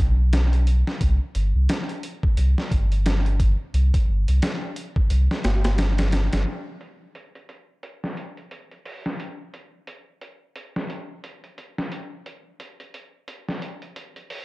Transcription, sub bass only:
0.00 B1
1.01 C2
1.35 G1
1.55 C2
2.38 C2
2.72 G1
3.74 C2
4.08 G1
4.28 C2
5.10 C2
5.45 G1
6.33 G1

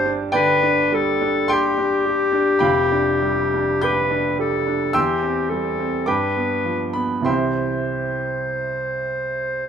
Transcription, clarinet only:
Already playing: C5
0.35 B4
0.94 A4
1.53 G4
3.84 B4
4.40 A4
4.95 G4
5.50 A4
6.08 B4
7.27 C5

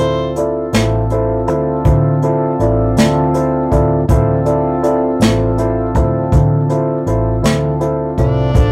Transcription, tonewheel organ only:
Already playing: C4 D4 F4 A4
4.08 C4 D4 F4 A4
8.54 A#3 D4 F4 A5

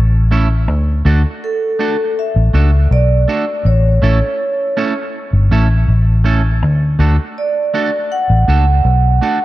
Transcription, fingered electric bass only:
Already playing: A1
0.68 D2
1.05 D2
2.36 A1
2.54 C#2
2.91 B1
3.65 A1
4.02 A1
5.33 G1
5.51 A1
5.88 A1
6.62 D2
6.99 D2
8.30 A1
8.48 C#2
8.85 B1

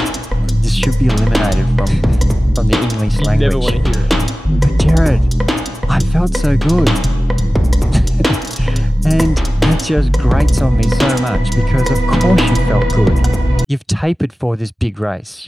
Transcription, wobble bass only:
0.31 D1
1.52 E1
1.87 D1
2.04 E1
3.07 D1
4.45 G1
4.62 A1
4.80 E1
5.83 D1
7.04 E1
7.38 D1
7.56 E1
8.59 D1
9.97 G1
10.14 A1
10.31 E1
11.35 D1
12.55 E1
12.90 D1
13.07 E1

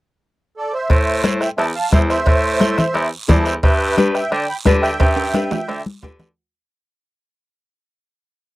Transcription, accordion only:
0.57 A4 D5
0.73 C5 E5
0.91 C5 E5
1.41 E5 G5
1.58 E5 A5
1.75 F5 A5
1.92 C5 E5
2.10 C5 E5
3.29 A4 D5
3.47 C5 E5
3.63 B4 E5
4.15 E5 G5
4.32 D5 G5
4.48 G5 B5
4.66 D5 A5
4.82 E5 G5

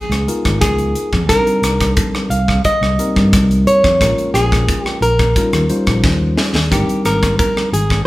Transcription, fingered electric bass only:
0.10 C#2
0.45 G#1
0.61 C#2
1.12 F2
1.28 C2
1.62 C2
2.30 C2
2.81 C2
3.16 G2
3.32 C2
3.84 F2
4.00 A#1
4.34 A#1
5.01 A#1
5.36 muted fingered electric bass stroke
5.53 D#2
5.87 A#1
6.03 D#2
6.54 D#2
6.71 G#1
6.88 muted fingered electric bass stroke
7.05 G#1
7.72 G#1

